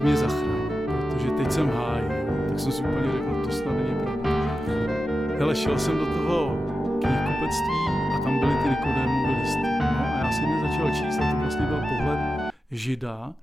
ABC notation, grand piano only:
X:1
M:7/8
L:1/8
Q:1/4=151
K:Gm
V:1 name="Grand piano" clef=bass
D,,2 A,,,2 D,,3 | G,,,2 D,,2 G,,,3 | G,,,2 D,,2 G,,,3 | D,,2 A,,,2 D,,3 |
G,,,2 D,,2 G,,,3 | G,,,2 D,,2 G,,,3 | G,,,2 D,,2 G,,,3 | D,,2 A,,,2 D,,3 |
D,,2 A,,,2 D,,3 |]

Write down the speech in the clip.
mě zachrání, protože teď jsem v háji. Jo? Mm-hmm. Tak jsem si úplně řekl, no to snad není pravda. Tak, hele, šel jsem do toho knihkupectví a tam byly ty Nikodémovy listy. No a já jsem je začal číst a to vlastně byl pohled žida,